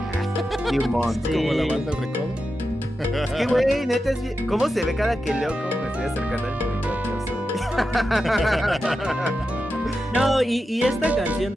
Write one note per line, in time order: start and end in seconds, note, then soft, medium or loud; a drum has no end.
0.00 0.15 G1 medium
0.00 0.12 G3 soft
0.00 0.13 B3 medium
0.00 0.12 F4 medium
0.00 0.14 G4 loud
0.13 0.45 G2 loud
0.13 0.99 B3 medium
0.13 0.35 B3 medium
0.13 0.35 F4 medium
0.13 0.99 G4 medium
0.13 0.57 B4 medium
0.13 cowbell medium
0.13 high conga soft
0.13 claves medium
0.36 muted nylon-string guitar stroke medium
0.36 cowbell loud
0.36 high conga soft
0.47 0.89 G1 medium
0.58 0.80 B3 medium
0.58 0.80 F4 medium
0.58 1.02 F4 medium
0.58 high conga soft
0.80 1.24 G3 medium
0.80 1.24 B3 medium
0.80 1.25 F4 medium
0.80 cowbell medium
0.80 high conga medium
0.80 claves medium
0.91 1.23 F1 loud
1.03 1.24 D#4 medium
1.03 cowbell medium
1.03 high conga medium
1.25 1.57 C2 loud
1.25 1.69 C3 medium
1.25 1.69 D#3 medium
1.25 1.69 A#3 medium
1.25 1.68 C4 medium
1.25 1.70 C4 medium
1.25 1.70 G4 medium
1.25 cowbell loud
1.25 high conga soft
1.48 high conga soft
1.48 claves medium
1.59 1.93 C2 medium
1.70 1.91 D#3 soft
1.70 1.92 A#3 medium
1.70 1.91 C4 medium
1.70 1.91 D#4 medium
1.70 1.91 G4 medium
1.70 cowbell medium
1.70 high conga loud
1.92 2.24 C3 loud
1.92 2.14 D#3 medium
1.92 2.14 A#3 medium
1.92 2.35 C4 medium
1.92 2.14 C4 medium
1.92 2.13 G4 medium
1.92 high conga soft
2.15 muted nylon-string guitar stroke medium
2.15 cowbell loud
2.15 high conga soft
2.15 low conga medium
2.15 claves medium
2.26 2.68 C2 medium
2.37 2.58 D#3 medium
2.37 2.59 A#3 medium
2.37 2.59 C4 medium
2.37 2.80 D#4 medium
2.37 2.58 G4 medium
2.37 high conga soft
2.37 low conga medium
2.60 3.03 D#3 medium
2.60 3.03 A#3 medium
2.60 3.04 C4 medium
2.60 3.04 G4 medium
2.60 cowbell medium
2.60 high conga medium
2.70 3.02 G#1 medium
2.82 cowbell medium
2.82 high conga soft
3.03 3.36 G1 loud
3.03 3.47 G3 medium
3.03 3.48 B3 medium
3.03 3.48 F4 medium
3.03 cowbell loud
3.03 claves medium
3.26 3.70 F4 medium
3.26 cowbell medium
3.26 high conga soft
3.38 3.72 G1 medium
3.49 3.70 G3 medium
3.49 3.70 B3 medium
3.49 3.70 F4 medium
3.49 cowbell medium
3.49 high conga loud
3.71 4.02 G2 medium
3.71 3.92 B3 medium
3.71 3.92 F4 medium
3.71 4.14 B4 medium
3.71 cowbell medium
3.71 high conga soft
3.71 claves medium
3.93 muted nylon-string guitar stroke medium
3.93 cowbell loud
3.93 high conga soft
4.04 4.47 G1 medium
4.15 4.37 B3 medium
4.15 4.36 F4 medium
4.15 4.59 F4 medium
4.15 high conga soft
4.37 4.81 G3 medium
4.37 4.81 B3 medium
4.37 4.82 F4 medium
4.37 cowbell medium
4.37 high conga medium
4.37 claves medium
4.49 4.81 B1 medium
4.60 4.81 D#4 medium
4.60 cowbell medium
4.60 high conga medium
4.82 5.14 C2 loud
4.82 5.26 C3 medium
4.82 5.25 D#3 medium
4.82 5.26 A#3 medium
4.82 5.25 C4 medium
4.82 5.26 C4 medium
4.82 5.27 G4 medium
4.82 cowbell loud
4.82 high conga soft
5.05 high conga soft
5.05 claves medium
5.16 5.50 C2 medium
5.27 5.48 D#3 soft
5.27 5.48 A#3 medium
5.27 5.49 C4 medium
5.27 5.48 D#4 medium
5.27 5.48 G4 medium
5.27 5.52 A#4 medium
5.27 5.52 G5 loud
5.27 cowbell medium
5.27 high conga loud
5.49 5.81 C3 medium
5.49 5.71 D#3 medium
5.49 5.71 A#3 medium
5.49 5.92 C4 medium
5.49 5.71 C4 medium
5.49 5.70 G4 medium
5.49 5.96 G4 medium
5.49 5.97 D#5 loud
5.49 high conga soft
5.71 muted nylon-string guitar stroke medium
5.71 cowbell loud
5.71 high conga soft
5.71 low conga medium
5.71 claves medium
5.83 6.25 C2 medium
5.94 6.15 D#3 medium
5.94 6.16 A#3 medium
5.94 6.15 C4 medium
5.94 6.37 D#4 medium
5.94 6.15 G4 medium
5.94 6.16 G#4 medium
5.94 6.16 F5 loud
6.16 6.59 D#3 soft
6.16 6.60 A#3 medium
6.16 6.60 C4 medium
6.16 6.40 G4 medium
6.16 6.60 G4 medium
6.16 6.41 D#5 loud
6.16 cowbell medium
6.16 high conga medium
6.27 6.59 G#1 medium
6.38 6.82 F4 medium
6.38 6.83 D5 medium
6.38 cowbell medium
6.38 high conga soft
6.60 6.92 G1 loud
6.60 7.04 G3 medium
6.60 7.04 B3 medium
6.60 7.04 F4 medium
6.60 cowbell loud
6.60 claves medium
6.83 7.24 D4 medium
6.83 7.26 F4 medium
6.83 7.24 B4 loud
6.83 cowbell medium
6.83 high conga soft
6.94 7.28 G1 medium
7.04 7.26 G3 medium
7.04 7.26 B3 medium
7.04 7.26 F4 medium
7.04 cowbell medium
7.04 high conga loud
7.27 7.58 G2 medium
7.27 7.48 B3 medium
7.27 8.12 D4 medium
7.27 7.48 F4 medium
7.27 7.70 B4 medium
7.27 8.12 B4 medium
7.27 cowbell medium
7.27 high conga soft
7.27 claves medium
7.49 muted nylon-string guitar stroke medium
7.49 cowbell loud
7.49 high conga soft
7.60 8.02 G1 medium
7.71 7.93 B3 medium
7.71 7.92 F4 medium
7.71 8.14 F4 medium
7.71 high conga soft
7.93 8.37 G3 medium
7.93 8.37 B3 medium
7.93 8.38 F4 medium
7.93 cowbell medium
7.93 high conga medium
7.93 claves medium
8.05 8.36 B1 medium
8.15 8.37 D#4 medium
8.15 cowbell medium
8.15 high conga medium
8.37 8.69 C2 loud
8.37 8.81 C3 medium
8.37 8.80 D#3 medium
8.37 8.81 A#3 medium
8.37 8.81 C4 medium
8.37 8.81 G4 medium
8.37 cowbell loud
8.37 high conga soft
8.60 high conga soft
8.60 claves medium
8.71 9.06 C2 medium
8.81 9.03 D#3 medium
8.81 9.04 A#3 medium
8.81 9.03 C4 medium
8.81 9.04 D#4 medium
8.81 8.93 G4 medium
8.81 9.03 G4 medium
8.81 8.93 D#5 loud
8.81 cowbell medium
8.81 high conga loud
9.04 9.36 C3 loud
9.04 9.26 D#3 medium
9.04 9.26 A#3 medium
9.04 9.25 C4 medium
9.04 9.47 C4 medium
9.04 9.51 D#4 medium
9.04 9.25 G4 medium
9.04 9.51 C5 loud
9.04 high conga soft
9.26 muted nylon-string guitar stroke medium
9.26 cowbell loud
9.26 high conga soft
9.26 low conga medium
9.26 claves medium
9.38 9.80 C2 medium
9.48 9.69 D#3 medium
9.48 9.70 A#3 medium
9.48 9.70 C4 medium
9.48 9.91 D#4 medium
9.48 9.71 F4 medium
9.48 9.70 G4 medium
9.48 9.71 D5 loud
9.48 high conga soft
9.48 low conga medium
9.70 10.14 D#3 medium
9.70 10.14 A#3 medium
9.70 10.15 C4 medium
9.70 9.95 D#4 medium
9.70 10.15 G4 medium
9.70 9.95 C5 medium
9.70 cowbell medium
9.70 high conga medium
9.82 10.13 G#1 medium
9.93 10.14 B3 medium
9.93 10.14 D4 medium
9.93 10.15 B4 medium
9.93 cowbell medium
9.93 high conga soft
10.15 10.31 G1 loud
10.15 10.29 G3 loud
10.15 10.29 B3 loud
10.15 10.25 D4 loud
10.15 10.29 D4 medium
10.15 10.30 D4 loud
10.15 10.29 F4 medium
10.15 10.29 G4 medium
10.15 10.26 B4 loud
10.15 cowbell loud
10.15 high conga loud
10.15 claves loud
10.81 10.98 G1 medium
10.81 10.95 G3 loud
10.81 10.95 B3 loud
10.81 10.92 D4 medium
10.81 10.95 D4 medium
10.81 10.96 D4 medium
10.81 10.96 F4 medium
10.81 10.96 G4 loud
10.81 10.93 B4 loud
10.81 cowbell loud
10.81 high conga loud
10.81 claves loud
11.03 11.20 G1 loud
11.03 11.17 G3 loud
11.03 11.17 B3 loud
11.03 11.18 D4 loud
11.03 11.17 D4 loud
11.03 11.14 D4 medium
11.03 11.18 F4 medium
11.03 11.18 G4 medium
11.03 11.15 B4 loud
11.03 cowbell loud
11.03 high conga loud
11.03 claves loud
11.25 11.42 G1 loud
11.25 11.40 G3 loud
11.25 11.40 B3 medium
11.25 11.36 D4 medium
11.25 11.40 D4 medium
11.25 11.40 D4 loud
11.25 11.40 F4 medium
11.25 11.40 G4 medium
11.25 11.37 B4 loud
11.25 cowbell loud
11.25 high conga loud
11.25 claves loud